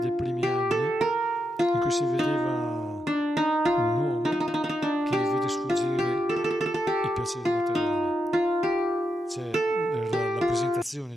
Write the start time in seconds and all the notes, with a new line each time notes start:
Already playing: D4 F4
0.43 G4
0.71 A4
1.01 A#4
1.59 F4
2.19 D#4
3.07 D4
3.37 D#4
3.65 F4
4.25 D#4
4.32 D#4
4.40 D#4
4.48 D#4
4.54 D#4
4.64 D#4
4.69 D#4
4.82 D4
5.13 G4
5.70 F4
5.99 G4
6.29 A4
6.36 A4
6.44 A4
6.51 A4
6.61 A4
6.66 A4
6.74 A4
6.87 G4
7.45 F4
7.75 D#4
8.33 F4
8.63 G4
9.54 A4
10.13 G4
10.41 F4